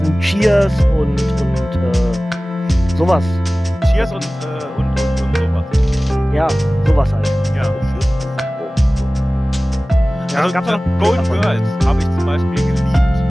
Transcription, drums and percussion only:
0.04 shaker soft
0.42 open hi-hat medium
0.42 shaker medium
0.61 shaker soft
0.80 kick loud
0.80 shaker soft
1.18 open hi-hat medium
1.18 shaker medium
1.37 shaker soft
1.56 shaker soft
1.94 kick medium
1.94 open hi-hat medium
1.94 shaker medium
2.13 shaker soft
2.32 finger snap medium
2.32 shaker soft
2.70 kick loud
2.70 open hi-hat loud
2.70 shaker medium
2.89 shaker soft
3.08 shaker soft
3.46 open hi-hat medium
3.46 shaker medium
3.65 shaker soft
3.84 kick loud
3.84 shaker soft
4.21 open hi-hat medium
4.21 shaker medium
4.41 shaker soft
4.60 shaker soft
4.97 open hi-hat medium
4.97 shaker medium
5.17 shaker soft
5.35 finger snap medium
5.35 shaker soft
5.73 kick loud
5.73 open hi-hat soft
5.73 shaker medium
5.78 open hi-hat soft
5.83 open hi-hat medium
5.88 open hi-hat medium
5.92 open hi-hat medium
5.92 shaker soft
5.97 open hi-hat medium
6.02 open hi-hat medium
6.07 open hi-hat medium
6.12 shaker soft
6.49 open hi-hat medium
6.49 shaker medium
6.59 shaker soft
6.87 kick loud
6.87 shaker soft
7.25 open hi-hat medium
7.25 shaker medium
7.44 shaker soft
7.64 shaker soft
8.01 kick medium
8.01 open hi-hat medium
8.01 shaker medium
8.20 shaker soft
8.39 finger snap medium
8.39 shaker soft
8.77 kick loud
8.77 open hi-hat medium
8.77 shaker medium
8.96 shaker soft
9.15 shaker soft
9.53 open hi-hat medium
9.53 shaker medium
9.72 shaker soft
9.91 kick loud
9.91 shaker soft
10.29 open hi-hat medium
10.29 shaker medium
10.48 shaker soft
10.67 shaker soft
11.05 open hi-hat medium
11.05 shaker medium
11.24 shaker soft
11.43 finger snap medium
11.43 shaker soft
11.81 kick loud
11.81 open hi-hat medium
11.81 shaker medium
12.00 shaker soft
12.19 shaker soft
12.57 open hi-hat medium
12.57 shaker medium
12.76 shaker soft
12.95 kick loud
12.95 shaker soft

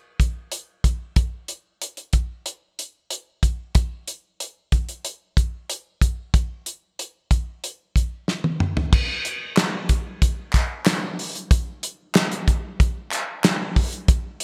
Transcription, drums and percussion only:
0.20 kick medium
0.20 closed hi-hat medium
0.52 closed hi-hat medium
0.84 kick medium
0.84 closed hi-hat medium
1.16 kick medium
1.16 closed hi-hat medium
1.48 closed hi-hat medium
1.82 closed hi-hat medium
1.97 closed hi-hat soft
2.13 kick medium
2.13 closed hi-hat medium
2.46 closed hi-hat medium
2.79 closed hi-hat medium
3.10 closed hi-hat medium
3.43 kick medium
3.43 closed hi-hat medium
3.75 kick loud
3.75 closed hi-hat medium
4.08 closed hi-hat medium
4.40 closed hi-hat medium
4.72 kick medium
4.72 closed hi-hat medium
4.89 closed hi-hat soft
5.05 closed hi-hat medium
5.37 kick medium
5.37 closed hi-hat medium
5.70 closed hi-hat medium
6.01 kick medium
6.01 closed hi-hat medium
6.34 kick medium
6.34 closed hi-hat medium
6.66 closed hi-hat medium
6.99 closed hi-hat medium
7.31 kick medium
7.31 closed hi-hat medium
7.64 closed hi-hat medium
7.96 kick medium
7.96 closed hi-hat medium
8.28 snare soft
8.44 high tom medium
8.60 mid tom medium
8.77 floor tom medium
8.93 kick loud
8.93 crash medium
9.25 closed hi-hat medium
9.57 snare loud
9.57 clap medium
9.57 closed hi-hat medium
9.89 kick medium
9.89 closed hi-hat medium
10.22 kick medium
10.22 closed hi-hat medium
10.53 kick medium
10.53 clap medium
10.53 closed hi-hat medium
10.86 snare loud
10.86 clap medium
10.86 closed hi-hat medium
11.19 open hi-hat medium
11.35 closed hi-hat soft
11.51 kick loud
11.51 closed hi-hat medium
11.83 closed hi-hat medium
12.15 snare loud
12.15 clap medium
12.15 closed hi-hat medium
12.32 closed hi-hat soft
12.48 kick medium
12.48 closed hi-hat medium
12.80 kick medium
12.80 closed hi-hat medium
13.12 clap medium
13.12 closed hi-hat medium
13.44 snare loud
13.44 clap medium
13.44 closed hi-hat medium
13.76 kick medium
13.76 open hi-hat medium
13.93 closed hi-hat soft
14.08 kick loud
14.08 closed hi-hat medium
14.40 closed hi-hat medium

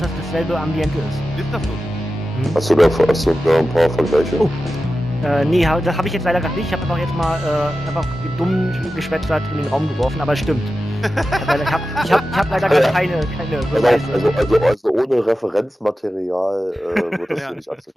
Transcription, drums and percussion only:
0.04 kick loud
0.04 crash medium
0.83 kick loud
0.83 crash medium
1.63 kick loud
1.63 crash medium
2.44 snare loud
2.44 crash medium
2.84 kick loud
3.23 kick loud
3.23 crash medium
4.05 snare medium
4.25 snare medium
4.66 snare medium
4.84 high tom medium
5.23 high tom medium
5.43 mid tom medium
5.63 kick loud
5.83 mid tom medium
6.03 mid tom loud
6.43 mid tom loud
6.63 floor tom medium
6.82 floor tom loud
7.02 floor tom medium
7.23 kick loud
7.23 crash loud
7.23 crash medium
7.85 snare soft
8.03 kick loud
8.03 crash medium
8.83 snare loud
8.83 crash medium
9.23 kick loud
9.63 crash medium
10.03 kick loud
10.43 kick loud
10.43 crash medium
11.23 kick loud
11.23 crash medium
12.03 snare loud
12.03 crash medium
12.43 kick loud
12.82 crash medium
13.22 kick loud
13.62 kick loud
13.62 crash medium
14.42 kick loud
14.42 crash medium

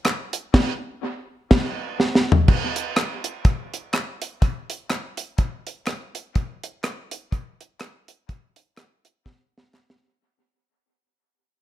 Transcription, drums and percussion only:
0.05 cross-stick loud
0.05 clap medium
0.05 closed hi-hat medium
0.33 closed hi-hat medium
0.54 kick loud
0.54 snare loud
0.54 crash medium
1.51 kick loud
1.51 snare loud
1.51 crash medium
2.00 snare medium
2.15 snare medium
2.32 floor tom loud
2.48 kick loud
2.48 crash loud
2.76 closed hi-hat medium
2.97 cross-stick loud
2.97 clap medium
2.97 closed hi-hat medium
3.24 closed hi-hat loud
3.45 kick loud
3.45 closed hi-hat medium
3.74 closed hi-hat medium
3.93 cross-stick loud
3.93 clap loud
3.93 closed hi-hat medium
4.22 closed hi-hat medium
4.42 kick loud
4.42 closed hi-hat medium
4.70 closed hi-hat loud
4.90 cross-stick loud
4.90 clap medium
4.90 closed hi-hat medium
5.17 closed hi-hat loud
5.38 kick loud
5.38 closed hi-hat medium
5.67 closed hi-hat medium
5.86 cross-stick loud
5.86 clap medium
5.86 closed hi-hat medium
6.15 closed hi-hat medium
6.35 kick loud
6.35 closed hi-hat medium
6.63 closed hi-hat loud
6.84 cross-stick loud
6.84 clap loud
6.84 closed hi-hat medium
7.11 closed hi-hat loud
7.32 kick loud
7.32 closed hi-hat medium
7.61 closed hi-hat medium
7.80 cross-stick loud
7.80 clap medium
7.80 closed hi-hat medium
8.08 closed hi-hat medium
8.29 kick loud
8.29 closed hi-hat medium
8.56 closed hi-hat medium
8.77 cross-stick loud
8.77 clap medium
8.77 closed hi-hat medium
9.05 closed hi-hat loud
9.26 kick loud
9.26 snare medium
9.58 snare medium
9.74 snare medium
9.74 clap medium
9.90 snare loud

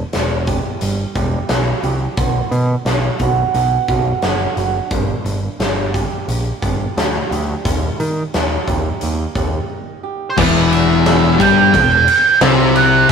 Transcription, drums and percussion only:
0.13 snare medium
0.13 closed hi-hat medium
0.47 kick medium
0.47 closed hi-hat medium
0.81 closed hi-hat medium
1.15 kick medium
1.15 closed hi-hat medium
1.49 snare loud
1.49 closed hi-hat medium
1.83 closed hi-hat medium
2.17 kick loud
2.17 closed hi-hat medium
2.52 closed hi-hat medium
2.86 snare medium
2.86 closed hi-hat medium
3.19 kick medium
3.19 closed hi-hat medium
3.54 closed hi-hat medium
3.88 kick medium
3.88 closed hi-hat medium
4.22 snare medium
4.22 closed hi-hat medium
4.57 closed hi-hat soft
4.91 kick loud
4.91 closed hi-hat medium
5.26 closed hi-hat medium
5.60 snare medium
5.60 closed hi-hat medium
5.94 kick medium
5.94 closed hi-hat medium
6.29 closed hi-hat medium
6.62 kick medium
6.62 closed hi-hat medium
6.98 snare loud
6.98 closed hi-hat medium
7.32 closed hi-hat medium
7.65 kick loud
7.65 closed hi-hat medium
8.00 closed hi-hat medium
8.34 snare medium
8.34 closed hi-hat medium
8.68 kick medium
8.68 closed hi-hat medium
9.01 closed hi-hat medium
9.35 kick medium
9.35 closed hi-hat medium
10.38 kick loud
10.38 crash loud
10.73 ride medium
10.90 snare soft
11.06 snare loud
11.06 ride loud
11.24 snare soft
11.40 kick loud
11.40 ride medium
11.74 kick loud
11.74 ride loud
12.08 ride medium
12.41 snare loud
12.41 ride loud
12.76 ride medium

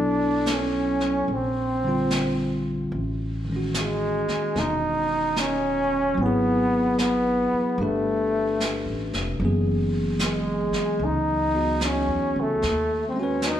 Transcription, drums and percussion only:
0.46 snare soft
0.46 hi-hat pedal medium
1.00 snare soft
1.28 brush sweep soft
2.11 snare soft
2.11 hi-hat pedal soft
2.93 brush sweep soft
3.74 snare soft
3.74 hi-hat pedal medium
4.28 snare soft
4.56 brush sweep soft
4.56 snare soft
5.36 snare soft
5.36 hi-hat pedal soft
6.18 brush sweep soft
6.98 snare soft
6.98 hi-hat pedal soft
7.79 brush sweep soft
8.60 snare soft
8.60 hi-hat pedal soft
9.13 snare soft
9.40 brush sweep soft
10.19 snare soft
10.19 hi-hat pedal medium
10.73 snare soft
11.00 brush sweep soft
11.81 snare soft
11.81 hi-hat pedal soft
12.62 brush sweep soft
12.62 snare soft
13.42 snare soft
13.42 hi-hat pedal soft

